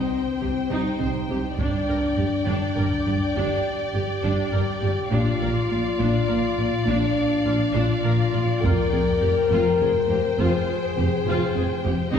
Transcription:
Already playing: french horn section C4, violin section C5 G5
0.41 double bass section C2, cello section C3, viola section G4
0.70 double bass section C2, cello section C3, viola section D#4, french horn section D#4
1.00 double bass section C2, cello section C3, viola section C5
1.29 double bass section C2, cello section C3, viola section G4
1.58 double bass section G1, cello section G2, french horn section D4, viola section D4, violin section D5 G5, taiko
1.88 double bass section G1, cello section G2, viola section A#4
2.16 double bass section G1, cello section G2, viola section G4
2.45 double bass section G1, cello section G2, viola section D4, french horn section D4
2.75 double bass section G1, cello section G2, viola section A#4
2.91 taiko
3.05 double bass section G1, cello section G2, viola section G4
3.36 double bass section G1, cello section G2, viola section D4, french horn section G4
3.93 double bass section G1, cello section G2, viola section G4
4.23 double bass section G1, cello section G2, viola section D4
4.52 double bass section G1, cello section G2, viola section A#4
4.82 double bass section G1, cello section G2, viola section G4
5.11 double bass section A#1, cello section A#2, viola section D4, french horn section F4, violin section D5 F5
5.41 double bass section A#1, cello section A#2, viola section A#4
5.68 double bass section A#1, cello section A#2, viola section F4
5.99 double bass section A#1, cello section A#2, viola section D4
6.28 double bass section A#1, cello section A#2, viola section A#4
6.57 double bass section A#1, cello section A#2, viola section F4
6.86 double bass section A#1, cello section A#2, french horn section D4, viola section D4
7.45 double bass section A#1, cello section A#2, viola section F4
7.73 double bass section A#1, cello section A#2, viola section D4, french horn section F4
8.03 double bass section A#1, cello section A#2, viola section A#4
8.33 double bass section A#1, cello section A#2, viola section F4
8.62 double bass section F1, cello section F2, viola section F4, french horn section A#4, violin section G5, taiko
8.91 double bass section F1, cello section F2, viola section G#4
9.21 double bass section F1, cello section F2, viola section G4
9.50 double bass section F1, cello section F2, viola section F4, violin section C5
9.80 double bass section F1, cello section F2, viola section G#4
10.09 double bass section F1, cello section F2, viola section G4
10.38 double bass section F1, cello section F2, viola section F4, french horn section G#4
10.97 double bass section F1, cello section F2, viola section G4
11.25 double bass section F1, cello section F2, viola section F4
11.55 double bass section F1, cello section F2, viola section G#4
11.84 double bass section F1, cello section F2, viola section G4
12.13 cello section C3, viola section D#4, french horn section G4, violin section D#5 G5

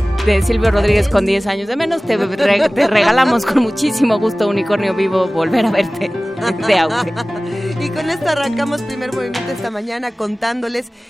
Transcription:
Already playing: 808-style bass A#1, nylon-string guitar F3 F4, ambient pad G4 D5 G5 D6
0.19 808-style bass D2, nylon-string guitar G3 G4, clap, closed hi-hat
0.42 808-style bass A#1, nylon-string guitar F3 F4, kick, closed hi-hat
0.65 808-style bass A#1, nylon-string guitar E3 E4, kick, closed hi-hat
0.88 808-style bass F2, nylon-string guitar D4 D5, kick, closed hi-hat
0.95 808-style bass A#1, kick, closed hi-hat
1.03 closed hi-hat
1.11 nylon-string guitar A#3 A#4, ambient pad C4 C5 D5 A5, closed hi-hat
1.18 closed hi-hat
1.26 closed hi-hat
1.45 nylon-string guitar A3 A4
1.80 nylon-string guitar G3 G4
2.03 nylon-string guitar F3 F4
2.25 nylon-string guitar G3 G4
2.48 nylon-string guitar A3 A4
2.71 nylon-string guitar G3 G4
2.94 nylon-string guitar F3 F4
3.29 nylon-string guitar G3 G4
3.63 nylon-string guitar G3 G4
3.86 nylon-string guitar A3 A4
4.09 nylon-string guitar F3 F4
4.55 nylon-string guitar E3 E4
4.77 ambient pad A#2 G4, nylon-string guitar A3 A4
5.11 nylon-string guitar G3 G4
5.46 nylon-string guitar F3 F4
5.69 nylon-string guitar E3 E4
5.92 nylon-string guitar F3 F4
6.14 nylon-string guitar G3 G4
6.37 nylon-string guitar F3 F4
6.60 nylon-string guitar E3 E4
6.95 nylon-string guitar F3 F4
7.29 nylon-string guitar F3 F4
7.52 nylon-string guitar G3 G4
7.76 nylon-string guitar F3 F4
7.98 nylon-string guitar E3 E4
8.21 nylon-string guitar D4 D5
8.44 nylon-string guitar A#3 A#4, closed hi-hat
8.66 closed hi-hat
8.78 nylon-string guitar A3 A4, closed hi-hat
8.90 closed hi-hat
9.12 nylon-string guitar G3 G4, closed hi-hat
9.35 nylon-string guitar F3 F4, clap, closed hi-hat
9.58 nylon-string guitar G3 G4, closed hi-hat

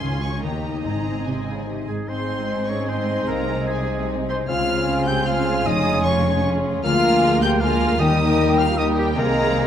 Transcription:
Already playing: harp G#4, violin section G#4 G#5 C6
0.03 cello section C#2, double bass section C#2, harp C#3, viola section C#4 F4
0.23 harp C#4 G#4, violin section C#6
0.43 double bass section D#2, cello section D#2, harp D#3, viola section A#3 D#4, violin section G4 D#5 A#5
0.64 harp A#3 D#4
0.83 double bass section G#1, harp G#2, cello section G#2, viola section C4, violin section G#4 A#5
1.05 harp G#3
1.26 cello section C3, harp C4, violin section G#5
1.46 cello section C#3, harp D#4
1.67 cello section C3, harp G#4
1.88 cello section G#2, french horn section G#3, harp D#4, oboe G#4, clarinet G#4, violin section G#5
2.08 double bass section G#1, harp G#2, cello section G#2, viola section G#3 C4, french horn section C4, bassoon C4, violin section D#4 G#4 C6, oboe C5, clarinet C5, flute section D#5
2.28 harp G#3
2.48 harp C4
2.68 french horn section C#4, harp D#4, clarinet C#5, oboe C#5, violin section C#6
2.88 french horn section C4, harp G#4, oboe C5, clarinet C5, violin section C6
3.09 harp D#4
3.28 double bass section C2, harp C3, cello section C3, french horn section A#3, oboe A#4, clarinet A#4, violin section A#5
3.48 harp C4
3.67 french horn section G#3, harp D#4, oboe G#4, clarinet G#4, violin section G#5
3.89 harp G#4
4.09 harp C5
4.29 french horn section C4, harp G#4, oboe C5, clarinet C5, violin section C6
4.48 double bass section C#2, cello section C#3, harp C#3, viola section G#3 C4, bassoon C4, violin section F4 G#4 F6, french horn section F4, clarinet F5, oboe F5, flute section G#5
4.69 harp C4
4.89 harp G#4
5.07 harp C4, french horn section G4, oboe G5, clarinet G5, violin section G6
5.27 french horn section F4, harp C5, clarinet F5, oboe F5, violin section F6
5.47 harp G#4
5.65 double bass section F1, cello section F2, harp F3, bassoon C#4, viola section C#4, french horn section D#4, oboe D#5, clarinet D#5, violin section D#6
5.87 harp C#4
6.05 french horn section C#4, harp G#4, clarinet C#5, oboe C#5, violin section C#6
6.25 harp C#4
6.45 harp C#5
6.65 harp G#4
6.83 double bass section D2, cello section D2, harp D3, viola section G#3 A#3, bassoon A#3, violin section F4 A#4 F6, french horn section F4, clarinet F5, oboe F5, flute section G#5
7.04 harp A#3
7.23 harp A#4
7.42 french horn section G4, harp G#4, oboe G5, clarinet G5, violin section G6
7.60 viola section G#3 A#3, bassoon A#3, violin section F4 A#4 F6, french horn section F4, harp A#4, oboe F5, clarinet F5, flute section G#5
7.82 harp G#4
7.99 cello section D#2, double bass section D#2, timpani D#3, harp D#3, viola section G3 A#3, bassoon A#3, french horn section D#4, violin section G4 A#4 D#6, oboe D#5, clarinet D#5, flute section G5
8.20 harp D#4
8.40 harp A#4
8.58 french horn section F4, harp G4, oboe F5, clarinet F5, violin section F6
8.77 viola section G3 A#3, bassoon A#3, french horn section D#4, violin section G4 A#4 D#6, oboe D#5, harp D#5, clarinet D#5, flute section G5
8.98 french horn section G3, harp G4, oboe G4, clarinet G4, violin section G5
9.17 double bass section C2, harp C3, cello section C3, bassoon G#3, viola section G#3 C4, french horn section A#3, violin section D#4 G#4 A#5, clarinet A#4, oboe A#4, flute section D#5
9.36 harp G#3
9.56 harp D#4

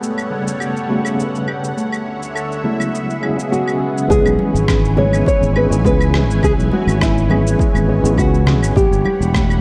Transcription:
Already playing: analog synth pad G3 B3 A4 C#5 F#5, harp B3 G4 B4
0.02 harp A3, shaker
0.18 claves, shaker
0.30 tine electric piano C#3 G3 A3 B3 F#5, harp B3
0.47 shaker
0.60 harp G4, claves, shaker
0.77 shaker
0.88 tine electric piano C#3 G3 A3 B3 F#4, harp A3
1.03 tine electric piano C#3 G3 A3 B3 F#5, claves, shaker
1.18 harp B3, shaker
1.35 shaker
1.48 harp G4, claves
1.64 shaker
1.77 analog synth pad D3 C#5 E5, harp A3, shaker
1.92 claves, shaker
2.06 harp C#4
2.23 shaker
2.35 harp A4, claves, shaker
2.52 shaker
2.63 tine electric piano C#3 F#3 G#3 B3 E4, harp A3
2.80 claves, shaker
2.93 harp B3, analog synth pad B3 G#4, shaker
3.10 shaker
3.21 tine electric piano C#3 F#3 G#3 B3 E4, harp G#4, claves
3.36 tine electric piano C#3 F#3 G#3 B3 C#4, shaker
3.52 harp G#3, nylon-string guitar F#4, shaker
3.68 claves, shaker
3.81 harp B3
3.98 shaker
4.08 fretless electric bass C#2, tine electric piano E3 G#3 B3 C#4 G#4, harp G#3, analog synth pad E4 B4 C#5 G#5, nylon-string guitar G#4, kick, shaker
4.25 fretless electric bass B1, claves, shaker
4.39 harp B3, high conga
4.55 fretless electric bass G#1, shaker
4.68 harp B4, kick, cross-stick, claves, shaker
4.85 shaker
4.96 tine electric piano E3 G#3 B3 C#4 G#4, harp G#3, nylon-string guitar C#5, high conga, low conga
5.13 claves, shaker
5.26 harp B3, nylon-string guitar C#5, kick, shaker
5.42 fretless electric bass G#1, shaker
5.55 tine electric piano E3 G#3 B3 C#4 G#4, harp B4, nylon-string guitar B4, claves
5.69 fretless electric bass G#1, tine electric piano E3 G#3 B3 C#4 G#4, shaker
5.85 fretless electric bass C#2, harp G#3, nylon-string guitar B4, kick, shaker
6.01 claves, shaker
6.14 harp B3, cross-stick
6.29 fretless electric bass G#1, shaker
6.43 fretless electric bass C#2, nylon-string guitar G#4, harp B4, kick, claves, shaker
6.58 fretless electric bass B1, shaker
6.72 harp G#3, nylon-string guitar F#4, high conga
6.87 fretless electric bass G#1, claves, shaker
7.01 harp B3, nylon-string guitar E4, kick, cross-stick, shaker
7.18 shaker
7.29 tine electric piano E3 G#3 B3 C#4 G#4, harp B4, high conga, claves
7.47 shaker
7.59 harp G#3, kick, shaker
7.75 fretless electric bass G#1, claves, shaker
7.88 tine electric piano E3 G#3 B3 C#4 G#4, harp B3
8.02 fretless electric bass G#1, tine electric piano E3 G#3 B3 C#4 G#4, shaker
8.18 fretless electric bass C#2, nylon-string guitar F#4, harp B4, kick, claves, shaker
8.34 shaker
8.47 harp G#3, cross-stick, low conga
8.62 fretless electric bass G#1, claves, shaker
8.76 fretless electric bass A1, analog synth pad G3 F#5 B5, harp B3, nylon-string guitar G4, kick, shaker
8.91 fretless electric bass G1, shaker
9.05 harp G4, high conga, claves
9.21 fretless electric bass E1, shaker
9.34 harp A3, kick, cross-stick, shaker
9.50 claves, shaker

